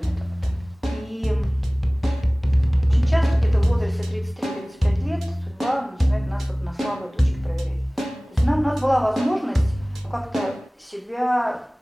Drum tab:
HH |x---x---x---|x---x---x---|------------|x---x---x---|
SD |--------o---|--------o---|--------o---|--------o---|
BD |o---o---o---|o-o-o-o-o-o-|oooooooooooo|o-----------|

HH |x---x---x---|x---x---x---|x---x---x---|x---x---x---|
SD |--------o---|--------o---|--------o---|--------o---|
BD |o-----------|o-----------|o-----------|o-----------|

HH |x---x---x---|
SD |--------o---|
BD |o-----------|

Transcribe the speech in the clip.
на этом этапе. И очень часто где-то в возрасте 33-35 лет судьба начинает нас вот на слабые точки проверять. То есть нам, у нас была возможность как-то себя